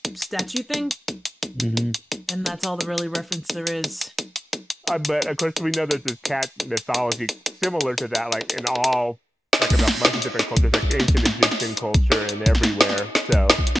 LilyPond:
\new DrumStaff \with { instrumentName = "Drums" } \drummode { \time 4/4 \tempo 4 = 174 <hh bd>8 hh8 <hh bd>8 hh8 <hh bd>8 hh8 <hh bd>8 hh8 | <hh bd>8 hh8 <hh bd>8 hh8 <hh bd>8 hh8 <hh bd>8 hh8 | <hh bd>8 hh8 <hh bd>8 hh8 <hh bd>8 hh8 <hh bd>8 hh8 | <hh bd>8 hh8 <hh bd>8 hh8 <hh bd>8 hh8 <hh bd>8 hh8 |
<hh bd>8 hh8 <hh bd>8 hh8 <hh bd>8 hh8 <hh bd>8 hh8 | <hh bd>8 <hh bd>8 <hh bd>8 <hh bd>8 <hh bd>8 <hh bd>8 <hh bd>8 <hh bd>8 | <hh bd>16 bd16 <hh bd>16 bd16 <hh bd>16 bd16 <hh bd>16 bd16 r4 r8 sn16 sn16 | <cymc hh bd>16 sn16 <hh sn>8 <hh sn>16 sn16 hh8 <hh sn>8 <hh bd>8 <hh sn>16 bd16 hh16 sn16 |
<hh bd>16 sn16 <hh sn>8 <hh sn>16 sn16 hho8 hh8 <hh bd>8 <hh sn>8 hh8 | <hh bd>16 sn16 <hh sn>8 <hh sn>16 sn16 hh8 <hh sn>8 <hh bd>8 <hh sn>16 bd16 hh16 sn16 | }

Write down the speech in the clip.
statue thing, hmm and that's all the really reference there is. uh, but of course, we know that there's cat mythology similar to that, like in all, like in a bunch of different cultures, like ancient Egyptian culture and everywhere. So